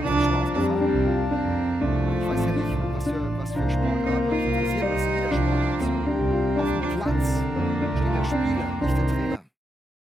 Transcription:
0.03 C2 F3 D4 A#4 A5
0.54 F2 G3 C4 D4
0.79 C4 D4
0.93 C2
1.06 F4
1.15 F5
1.30 C4 D4
1.43 F2
1.81 C2 F3 A3 D4 F4 D5
2.31 A1 C4
2.56 D4
2.68 C2
2.81 F4
3.06 D4
3.18 A1
3.50 D5
3.54 C2 A#3 D4 C5 F5 A#5
3.81 C4
4.05 C2 C4 D#4
4.30 D#4 F4
4.43 C2
4.52 F5
4.57 F4
4.81 G3 D#4 D5
4.93 C2
5.30 C2 F3 D4 A#4 G5
5.80 D2 A#3 C4
6.05 G3 C4 D4
6.18 C2
6.31 F4
6.56 D4
6.68 D2
6.81 F3 D4
7.05 C2 D3 C4 D4 A#4 A5
7.55 F2 A#3 C4
7.81 A3 D4
7.92 C2
8.06 A3 F4
8.14 G5
8.19 C6
8.24 D6
8.31 C4 D4
8.43 F2
8.56 A#3 G5
8.80 C2 D#3 C4 D4 C5 A#5
9.31 G2 C4

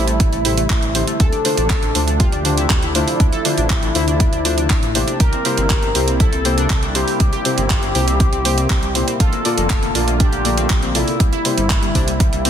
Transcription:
Already playing: A1 C3 G3 A3 E4
0.08 A3, closed hi-hat
0.20 A3, kick, closed hi-hat
0.33 A1 A3, closed hi-hat
0.45 A2 A3 E4 G4 C5, open hi-hat
0.58 A3, closed hi-hat
0.70 A1 A3, kick, clap, open hi-hat
0.83 closed hi-hat
0.95 D3 A3 E4 G4 C5, open hi-hat
1.07 A3, closed hi-hat
1.20 D2 C3 F3 A3 D4 A4, kick, closed hi-hat
1.32 D4, closed hi-hat
1.45 D3 A3 D4 F4 C5, open hi-hat
1.57 A1 D4, closed hi-hat
1.70 A4, kick, clap, closed hi-hat
1.82 D4, closed hi-hat
1.95 D2 D3 A3 D4 F4 C5, open hi-hat
2.07 D4, closed hi-hat
2.20 F4 G4, kick, closed hi-hat
2.32 D2 D4, closed hi-hat
2.45 D3 A3 D4 F4 C5, open hi-hat
2.58 E4, closed hi-hat
2.70 D2 D4, kick, clap, closed hi-hat
2.83 E4, closed hi-hat
2.95 D3 A3 D4 E4 F4 C5, open hi-hat
3.08 open hi-hat
3.20 D2 D4, kick, closed hi-hat
3.33 A4, closed hi-hat
3.45 D3 A3 D4 F4 C5, open hi-hat
3.58 A1 D4, closed hi-hat
3.70 G4, kick, clap, closed hi-hat
3.83 D4, closed hi-hat
3.95 D2 D3 A3 D4 E4 F4 C5, open hi-hat
4.08 D4, closed hi-hat
4.20 D4, kick, closed hi-hat
4.33 D2 D4, closed hi-hat
4.45 D3 A3 D4 F4 C5, open hi-hat
4.58 D4, closed hi-hat
4.70 A1 D4, kick, clap, open hi-hat
4.83 closed hi-hat
4.95 C3 A#3 D4 E4 G4 C5, open hi-hat
5.08 D4, closed hi-hat
5.20 C2 C3 G3 A#3 E4 G4 A#4, kick, closed hi-hat
5.33 C4, closed hi-hat
5.45 C3 A#3 C4 E4 G4 C5, open hi-hat
5.58 G1 C4, closed hi-hat
5.70 G4, kick, clap, closed hi-hat
5.83 C4, closed hi-hat
5.95 C2 C3 A#3 C4 E4 G4 C5, open hi-hat
6.08 C4, closed hi-hat
6.20 E4 A4, kick, closed hi-hat
6.33 C2 C4, closed hi-hat
6.45 C3 A#3 C4 E4 G4 C5, open hi-hat
6.58 D4, closed hi-hat
6.70 C2 C4, kick, clap, closed hi-hat
6.83 D4, closed hi-hat
6.95 C3 A#3 C4 E4 G4 C5, open hi-hat
7.08 open hi-hat
7.20 C2 C4, kick, closed hi-hat
7.33 G4, closed hi-hat
7.45 C3 A#3 C4 E4 G4 C5, open hi-hat
7.58 G1 C4, closed hi-hat
7.70 F4, kick, clap, closed hi-hat
7.83 C4, closed hi-hat
7.95 C2 C3 A#3 E4 G4 C5, open hi-hat
8.08 C4, closed hi-hat
8.20 C4, kick, closed hi-hat
8.33 C2 C4, closed hi-hat
8.45 C3 A#3 E4 G4 C5, open hi-hat
8.58 C4, closed hi-hat
8.70 C4, kick, clap, open hi-hat
8.83 closed hi-hat
8.95 A#2 A#3 C4 E4 G4 C5, open hi-hat
9.08 C4, closed hi-hat
9.20 A#1 D3 A3 A#3 F4 A4, kick, closed hi-hat
9.33 A#3, closed hi-hat
9.45 A#2 A#3 F4 A4 D5, open hi-hat
9.58 F1 A#3, closed hi-hat
9.70 F4, kick, clap, closed hi-hat
9.83 A#3, closed hi-hat
9.95 A#1 A#2 A#3 F4 A4 D5, open hi-hat
10.08 A#3, closed hi-hat
10.20 D4 G4, kick, closed hi-hat
10.33 A#1 A#3, closed hi-hat
10.45 A#2 A#3 F4 A4 D5, open hi-hat
10.58 C4, closed hi-hat
10.70 kick, clap, closed hi-hat
10.83 C4, closed hi-hat
10.95 C3 A#3 E4 F4 A4 D5, open hi-hat
11.08 open hi-hat
11.20 C2 C3 G3 E4, kick, closed hi-hat
11.33 E4, closed hi-hat
11.45 C3 G3 A#3 E4 G4 C5, open hi-hat
11.58 G1 G3, closed hi-hat
11.70 E4, kick, clap, closed hi-hat
11.83 G3, closed hi-hat
11.95 C2 C3 A#3 D4 E4 G4 C5, kick, open hi-hat
12.08 G3, closed hi-hat
12.20 G3, kick, closed hi-hat
12.33 C2 G3, closed hi-hat
12.45 C3 A#3 C4 E4 G4 C5, open hi-hat

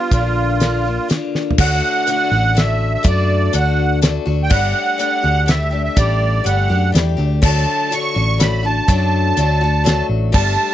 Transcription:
Already playing: G3 B3 D4 F4 G4
0.11 A#1 A#2 D3 A#3 D4 F4, kick, closed hi-hat
0.60 D3 A#3 D4 F4, snare, closed hi-hat
0.85 A#3 D4 F4
1.08 D3 A#3 D4 F4, snare, closed hi-hat
1.35 snare
1.51 floor tom
1.58 D2 D3 A3 D4 F#4 F#5, kick, crash
2.07 D3 A3 D4 F#4, closed hi-hat
2.32 A1 A3 D4 F#4
2.55 D3 A3 D4 F#4 E5, snare, closed hi-hat
2.94 E5
3.03 F#2 D3 A3 D4 F#4 D5, kick, closed hi-hat
3.53 D2 D3 A3 D4 F#4 F#5, closed hi-hat
4.02 D3 A3 D4 F#4, snare, closed hi-hat
4.25 D2 A3 D4 F#4
4.43 G5
4.50 G1 G3 A3 D4 G4 F#5, kick, crash
4.98 G3 A3 D4 G4, closed hi-hat
5.22 D2 A3 D4 G4
5.46 G3 A3 D4 G4 E5, snare, closed hi-hat
5.71 A3 D4 G4
5.84 E5
5.96 A1 G3 A3 D4 G4 D5, kick, closed hi-hat
6.44 G1 G3 A3 D4 G4 F#5, closed hi-hat
6.69 F#2 A3 D4 G4
6.92 E2 G3 A3 D4 G4, closed hi-hat
6.96 snare
7.17 D2 A3 D4 G4
7.42 D2 D3 F#3 A3 D4 F#4 A5, kick, crash
7.91 F#3 A3 D4 F#4 C#6, closed hi-hat
8.14 A1 A3 D4 F#4
8.38 F#3 A3 D4 F#4 B5, snare, closed hi-hat
8.63 A3 D4 F#4 A5
8.88 F#2 D3 F#3 A3 D4 F#4, kick, closed hi-hat
9.37 D2 F#3 A3 D4 F#4, closed hi-hat
9.61 A3 D4 F#4
9.84 F#3 A3 D4 F#4, snare, closed hi-hat
10.09 A1
10.32 G1 G3 A3 D4 G4 A5, kick, crash

